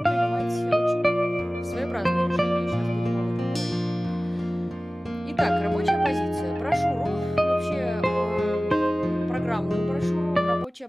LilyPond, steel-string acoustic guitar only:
\new Staff \with { instrumentName = "Steel-string acoustic guitar" } { \clef bass \time 4/4 \key f \dorian \tempo 4 = 90 << { f'8 bes2 bes4 bes8 | f'8 bes8 c'16 d'4~ d'16 bes4 bes8 | <f aes ees' aes'>8 aes8 ees'4. aes4 aes8 | aes'8 aes8 ees'4. aes4 aes8 | } \\ { bes,4. f8 f,4 f4 | bes,4. f8 f,4 f4 | f,4. f8 c4 f4 | f,4. f8 c4 f4 | } >> }